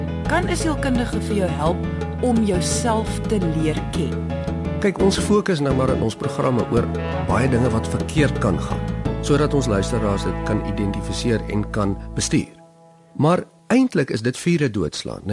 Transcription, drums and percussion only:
0.08 high conga
0.25 cowbell, high conga, low timbale, low agogo
0.43 cowbell, high conga
0.60 cowbell, high conga, low agogo
0.78 high conga
0.95 cowbell, high conga, low agogo
1.13 cowbell, high conga, low agogo
1.30 cowbell, high conga
1.48 high conga, low agogo
1.66 cowbell, high conga, low timbale, low agogo
1.84 high conga
2.01 cowbell, high conga, low agogo
2.19 high conga
2.36 cowbell, high conga, low agogo
2.54 high conga, low conga, low agogo
2.71 cowbell, high conga, low conga, low agogo
2.89 high conga
3.06 cowbell, high conga, low agogo
3.24 cowbell, high conga
3.42 cowbell, high conga, low agogo
3.60 high conga
3.77 cowbell, high conga, low agogo
3.94 cowbell, high conga, low agogo
4.12 cowbell, high conga
4.30 high conga, low agogo
4.47 cowbell, high conga, low timbale, low agogo
4.65 high conga
5.00 cowbell, high conga, high timbale
5.17 cowbell, high conga, high timbale
5.70 cowbell, high conga, high timbale
5.88 cowbell, high conga, high timbale
6.23 cowbell, high conga, low agogo
6.42 high conga
6.59 cowbell, high conga, low agogo
6.77 cowbell, high conga, low agogo
6.94 cowbell, high conga
7.12 high conga, low agogo
7.29 cowbell, high conga, low agogo
7.47 high conga
7.65 cowbell, low agogo
7.83 high conga
8.00 cowbell, high conga, low agogo
8.18 high conga, low conga, low agogo
8.35 cowbell, high conga, low agogo
8.53 high conga
8.70 cowbell, high conga, low agogo
8.88 cowbell, high conga
9.05 low bongo, low conga, low timbale

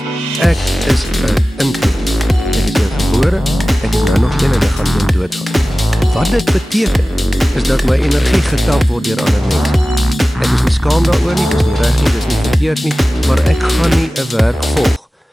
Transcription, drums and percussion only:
0.35 closed hi-hat
0.44 kick, closed hi-hat, crash, tambourine
0.58 snare
0.67 open hi-hat, tambourine
0.81 snare, closed hi-hat, tambourine
0.90 kick, snare, closed hi-hat, tambourine
1.05 closed hi-hat
1.14 open hi-hat, tambourine
1.28 closed hi-hat, tambourine
1.37 finger snap, kick, closed hi-hat, tambourine
1.60 open hi-hat, tambourine
1.74 finger snap, snare, closed hi-hat, tambourine
1.83 kick, snare, closed hi-hat, tambourine
1.98 snare
2.07 open hi-hat, tambourine
2.21 finger snap, snare, closed hi-hat, tambourine
2.30 kick, closed hi-hat, tambourine
2.53 open hi-hat, tambourine
2.68 closed hi-hat, tambourine
2.75 kick, snare, closed hi-hat, tambourine
2.99 open hi-hat, tambourine
3.14 closed hi-hat, tambourine
3.23 finger snap, kick, closed hi-hat, tambourine
3.46 open hi-hat, tambourine
3.60 finger snap, closed hi-hat, tambourine
3.69 kick, snare, closed hi-hat, tambourine
3.83 snare
3.92 open hi-hat, tambourine
4.07 finger snap, closed hi-hat, tambourine
4.16 kick, closed hi-hat, tambourine
4.31 snare
4.39 open hi-hat, tambourine
4.53 snare, closed hi-hat, tambourine
4.62 kick, snare, closed hi-hat, tambourine
4.77 closed hi-hat
4.85 open hi-hat, tambourine
5.00 closed hi-hat, tambourine
5.09 finger snap, kick, closed hi-hat, tambourine
5.32 open hi-hat, tambourine
5.46 finger snap, snare, closed hi-hat, tambourine
5.55 kick, snare, closed hi-hat, tambourine
5.70 snare
5.78 open hi-hat, tambourine
5.93 finger snap, snare, closed hi-hat, tambourine
6.02 kick, closed hi-hat, tambourine
6.25 open hi-hat, tambourine
6.39 closed hi-hat, tambourine
6.48 kick, snare, closed hi-hat, tambourine
6.72 open hi-hat, tambourine
6.86 closed hi-hat, tambourine
6.95 finger snap, kick, closed hi-hat, tambourine
7.18 open hi-hat, tambourine
7.33 finger snap, closed hi-hat, tambourine
7.41 kick, snare, closed hi-hat, tambourine
7.56 snare
7.65 open hi-hat, tambourine
7.79 finger snap, closed hi-hat, tambourine
7.88 kick, closed hi-hat, tambourine
8.02 snare
8.11 open hi-hat, tambourine
8.26 snare, closed hi-hat, tambourine
8.34 kick, snare, closed hi-hat, tambourine
8.48 closed hi-hat
8.57 open hi-hat, tambourine
8.72 closed hi-hat, tambourine
8.81 finger snap, kick, closed hi-hat, tambourine
9.04 open hi-hat, tambourine
9.18 finger snap, snare, closed hi-hat, tambourine
9.27 kick, snare, closed hi-hat, tambourine
9.42 snare
9.51 open hi-hat, tambourine
9.65 finger snap, snare, closed hi-hat, tambourine
9.74 kick, closed hi-hat, tambourine
9.97 open hi-hat, tambourine
10.12 closed hi-hat, tambourine
10.20 kick, snare, closed hi-hat, tambourine
10.44 open hi-hat, tambourine
10.58 closed hi-hat, tambourine
10.67 finger snap, kick, closed hi-hat, tambourine
10.90 open hi-hat, tambourine
11.05 finger snap, closed hi-hat, tambourine
11.13 kick, snare, closed hi-hat, tambourine
11.14 snare, tambourine
11.28 snare
11.37 open hi-hat, tambourine
11.51 finger snap, closed hi-hat, tambourine
11.60 kick, closed hi-hat, tambourine
11.75 snare
11.83 open hi-hat, tambourine
11.98 snare, closed hi-hat, tambourine
12.06 kick, snare, closed hi-hat, tambourine
12.21 closed hi-hat
12.30 open hi-hat, tambourine
12.44 closed hi-hat, tambourine
12.53 finger snap, kick, closed hi-hat, tambourine
12.76 open hi-hat, tambourine
12.91 finger snap, snare, closed hi-hat, tambourine
12.99 kick, snare, closed hi-hat, tambourine
13.14 snare
13.23 open hi-hat, tambourine
13.37 finger snap, snare, closed hi-hat, tambourine
13.46 kick, closed hi-hat, tambourine
13.69 open hi-hat, tambourine
13.84 closed hi-hat, tambourine
13.92 kick, snare, closed hi-hat, tambourine
14.16 open hi-hat, tambourine
14.30 closed hi-hat, tambourine
14.39 finger snap, kick, closed hi-hat, tambourine
14.62 snare, open hi-hat, tambourine
14.77 finger snap, snare, closed hi-hat, tambourine
14.85 kick, snare, closed hi-hat

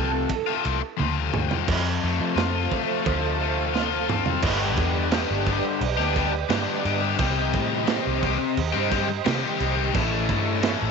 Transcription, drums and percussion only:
0.29 kick, ride
0.65 ride
0.99 high tom
1.34 mid tom
1.51 floor tom
1.68 kick, crash
2.37 snare, crash
2.72 kick
3.06 kick, crash
3.75 snare
4.09 mid tom
4.26 floor tom
4.42 kick, crash
4.77 kick, crash
5.11 snare, crash
5.46 kick, crash
5.81 crash
5.99 snare
6.16 kick, crash
6.50 snare, crash
6.85 crash
7.18 kick, crash
7.53 kick, crash
7.87 snare, crash
8.23 kick, crash
8.57 crash
8.91 kick, crash
9.26 snare, crash
9.60 crash
9.94 kick, crash
10.29 kick, crash
10.63 snare, crash

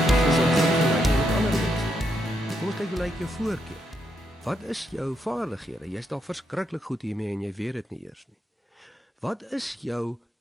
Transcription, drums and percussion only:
0.09 kick, open hi-hat
0.33 open hi-hat
0.56 snare, open hi-hat
0.81 open hi-hat
1.05 kick, open hi-hat
1.29 open hi-hat
1.52 snare, open hi-hat
1.76 open hi-hat
2.01 kick, open hi-hat
2.25 open hi-hat
2.49 snare, open hi-hat
2.73 open hi-hat
2.96 kick, open hi-hat
3.21 open hi-hat
3.46 open hi-hat
3.70 open hi-hat
3.93 kick, open hi-hat
4.17 open hi-hat
4.41 open hi-hat
4.65 open hi-hat
4.88 kick, open hi-hat
5.13 open hi-hat
5.37 open hi-hat
5.60 kick, open hi-hat
5.84 kick, open hi-hat
6.09 open hi-hat
6.33 open hi-hat
6.57 open hi-hat

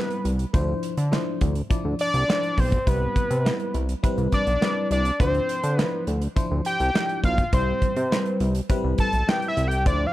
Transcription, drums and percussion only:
0.10 closed hi-hat
0.25 closed hi-hat
0.39 closed hi-hat
0.54 kick, closed hi-hat
0.83 closed hi-hat
0.97 closed hi-hat
1.13 snare, clap
1.41 kick, closed hi-hat
1.55 closed hi-hat
1.71 kick, closed hi-hat
1.99 closed hi-hat
2.14 closed hi-hat
2.30 snare, clap
2.43 closed hi-hat
2.58 kick, open hi-hat
2.72 kick, closed hi-hat
2.87 kick, closed hi-hat
3.16 kick, closed hi-hat
3.31 closed hi-hat
3.46 snare, clap
3.60 closed hi-hat
3.74 closed hi-hat
3.89 closed hi-hat
4.04 kick, closed hi-hat
4.18 closed hi-hat
4.32 kick, closed hi-hat
4.47 closed hi-hat
4.62 snare, clap
4.91 closed hi-hat
5.05 closed hi-hat
5.20 kick, closed hi-hat
5.34 closed hi-hat
5.49 closed hi-hat
5.63 closed hi-hat
5.79 snare, clap
6.07 closed hi-hat
6.22 closed hi-hat
6.37 kick, closed hi-hat
6.65 closed hi-hat
6.80 closed hi-hat
6.95 snare, clap
7.09 closed hi-hat
7.24 kick, closed hi-hat
7.38 kick, closed hi-hat
7.53 kick, closed hi-hat
7.82 kick, closed hi-hat
7.96 closed hi-hat
8.12 snare, clap
8.26 closed hi-hat
8.40 closed hi-hat
8.55 closed hi-hat
8.70 kick, closed hi-hat
8.98 kick, closed hi-hat
9.13 closed hi-hat
9.29 snare, clap
9.42 closed hi-hat
9.57 closed hi-hat
9.71 closed hi-hat
9.86 kick, closed hi-hat

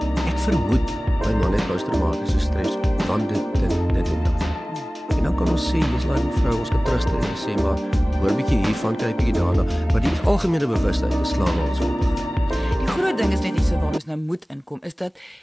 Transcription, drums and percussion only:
0.01 closed hi-hat
0.16 snare, clap, closed hi-hat, shaker
0.37 closed hi-hat
0.52 closed hi-hat, shaker
0.72 kick, closed hi-hat
0.87 closed hi-hat, shaker
1.07 kick
1.22 closed hi-hat, shaker
1.43 kick, closed hi-hat
1.56 snare, clap, closed hi-hat, shaker
1.93 closed hi-hat, shaker
2.13 closed hi-hat
2.28 kick, closed hi-hat, shaker
2.64 closed hi-hat, shaker
2.84 kick, closed hi-hat
2.99 snare, clap, closed hi-hat, shaker
3.19 closed hi-hat
3.34 closed hi-hat, shaker
3.55 kick, closed hi-hat
3.69 snare, closed hi-hat, shaker
3.90 kick
4.05 closed hi-hat, shaker
4.25 kick, closed hi-hat
4.39 snare, clap, closed hi-hat, shaker
4.75 closed hi-hat, shaker
4.95 closed hi-hat
5.10 kick, closed hi-hat, shaker
5.46 closed hi-hat, shaker
5.66 closed hi-hat
5.81 snare, clap, closed hi-hat, shaker
6.02 closed hi-hat
6.16 closed hi-hat, shaker
6.37 kick, closed hi-hat
6.51 closed hi-hat, shaker
6.72 kick
6.87 closed hi-hat, shaker
7.07 kick, closed hi-hat
7.21 snare, clap, closed hi-hat, shaker
7.58 closed hi-hat, shaker
7.77 closed hi-hat
7.93 kick, closed hi-hat, shaker
8.13 closed hi-hat
8.29 closed hi-hat, shaker
8.48 kick, closed hi-hat
8.63 snare, clap, closed hi-hat, shaker
8.84 closed hi-hat
8.99 closed hi-hat, shaker
9.19 kick, closed hi-hat
9.34 snare, closed hi-hat, shaker
9.54 kick, closed hi-hat
9.69 closed hi-hat, shaker
9.90 kick, closed hi-hat
10.03 snare, clap, closed hi-hat, shaker
10.24 kick, closed hi-hat
10.40 closed hi-hat, shaker
10.60 closed hi-hat
10.75 kick, closed hi-hat, shaker
11.11 closed hi-hat, shaker
11.31 closed hi-hat
11.46 snare, clap, closed hi-hat, shaker
11.66 closed hi-hat
11.81 closed hi-hat, shaker
12.01 kick, closed hi-hat
12.17 closed hi-hat, shaker
12.37 kick
12.52 closed hi-hat, shaker
12.72 kick, closed hi-hat
12.86 snare, clap, closed hi-hat, shaker
13.22 closed hi-hat, shaker
13.42 closed hi-hat
13.57 kick, closed hi-hat, shaker
13.93 closed hi-hat, shaker

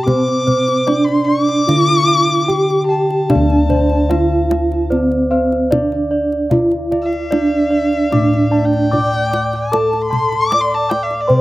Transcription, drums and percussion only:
0.08 kendang low
0.28 kendang slap
0.48 kendang low
0.68 kendang slap
0.88 kendang high
1.08 kendang slap
1.49 kendang slap
1.69 kendang high, kendang low
1.89 kendang slap
2.30 kendang slap
2.50 kendang low
2.70 kendang slap
3.10 kendang slap
3.30 kendang high, kendang low
3.50 kendang slap
3.70 kendang low
3.90 kendang slap
4.11 kendang high
4.51 kendang high
4.72 kendang slap
4.92 kendang low
5.12 kendang slap
5.52 kendang slap
5.72 kendang high, kendang low
5.92 kendang slap
6.32 kendang slap
6.51 kendang low
6.71 kendang slap
6.92 kendang low
7.13 kendang slap
7.32 kendang high
7.93 kendang slap
8.12 kendang high, kendang low
8.33 kendang slap
8.74 kendang slap
8.93 kendang low
9.14 kendang slap
9.33 kendang high
9.53 kendang slap
9.73 kendang high, kendang low
9.93 kendang slap
10.13 kendang low
10.32 kendang slap
10.52 kendang high
10.91 kendang high
11.11 kendang slap
11.30 kendang low

